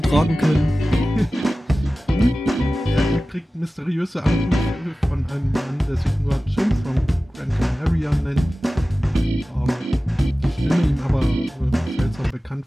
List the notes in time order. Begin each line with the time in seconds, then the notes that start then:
0.03 G#3 D4 F#4, muted fingered electric bass stroke, kick
0.14 G#1 G#3 B3 D4 F#4, kick, closed hi-hat, muted conga, low conga
0.29 G#3 D4 F#4
0.41 G#3 B3 D4 F#4, snare, closed hi-hat, high conga
0.53 G1 G#3 D4 F#4, kick, snare, high conga
0.68 G1, open hi-hat
0.80 G#1 G#3 D4 F#4, snare
0.91 A1 G3 B3 C#4 E4 G4 B4, kick, closed hi-hat, muted conga
1.17 C#4 E4, closed hi-hat, muted conga
1.32 G3 B3 C#4 E4, snare
1.43 snare, closed hi-hat, high conga
1.69 C#2, kick, closed hi-hat, low conga
1.83 C#4 E4, snare
1.96 closed hi-hat
2.08 C#4 E4 G4 B4, muted fingered electric bass stroke, kick
2.19 B1 G3 B3 C#4 E4, kick, closed hi-hat, muted conga
2.34 C#4 G4 B4
2.46 G3 B3 C#4 E4, muted fingered electric bass stroke, snare, closed hi-hat, high conga
2.58 C#2 C#4 G4 B4, high conga
2.73 snare, open hi-hat
2.85 G#1 C#4 E4 G4 B4
2.97 A1 G3 B3 C#4 E4 G4 B4, kick, snare, crash
4.26 A1 G3 B3 C#4 E4 G4 B4, kick, snare
4.51 A1 G3 B3 C#4 E4 G4 B4, kick, snare, crash
5.03 E1, kick, closed hi-hat, muted conga
5.28 closed hi-hat, muted conga
5.43 G#1
5.54 snare, closed hi-hat, high conga
5.80 muted fingered electric bass stroke, kick, closed hi-hat
5.94 E1, snare
6.06 G#1, kick, closed hi-hat
6.30 kick, closed hi-hat, muted conga
6.46 G1
6.57 muted fingered electric bass stroke, snare, closed hi-hat, high conga
6.69 G#1, kick, high conga
6.84 snare, closed hi-hat
6.97 D#1, kick
7.08 E1, kick, closed hi-hat, muted conga
7.34 closed hi-hat, muted conga
7.48 G#1, snare
7.59 B1, snare, closed hi-hat, high conga
7.86 E2, kick, closed hi-hat
8.01 snare
8.12 D2, kick, closed hi-hat
8.36 E2, kick, closed hi-hat, muted conga, low conga
8.52 closed hi-hat
8.63 snare, closed hi-hat, high conga
8.76 E1, kick, snare, closed hi-hat, high conga
8.90 G1, closed hi-hat
9.03 G#1, kick, snare
9.15 A1 G3 B3 C#4 E4, kick, closed hi-hat, muted conga
9.41 closed hi-hat, muted conga
9.55 C#2
9.66 snare, closed hi-hat, high conga
9.80 G3 B3 C#4 E4
9.93 muted fingered electric bass stroke, kick, closed hi-hat
10.06 A1, snare
10.19 C#2 G3 B3 C#4 E4, kick, closed hi-hat
10.43 C#4 E4, kick, open hi-hat, muted conga
10.58 B1 G3 B3 C#4 E4, closed hi-hat
10.70 snare, closed hi-hat, high conga
10.83 C#2, kick, closed hi-hat, high conga
10.96 snare, closed hi-hat
11.09 G#1, kick
11.21 A1 G3 B3 C#4 E4, kick, closed hi-hat, muted conga
11.47 closed hi-hat, muted conga
11.60 C#2
11.73 E2, snare, closed hi-hat, high conga
11.86 G3 B3 C#4 E4
11.99 A2, kick, closed hi-hat, low conga
12.14 snare
12.24 kick, crash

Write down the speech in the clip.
tragen können. hm? Er, er kriegt mysteriöse Anrufe von einem Mann, der sich nur Jim from Gran Canaria nennt. Ähm, die Stimme ihm aber äh, seltsam bekannt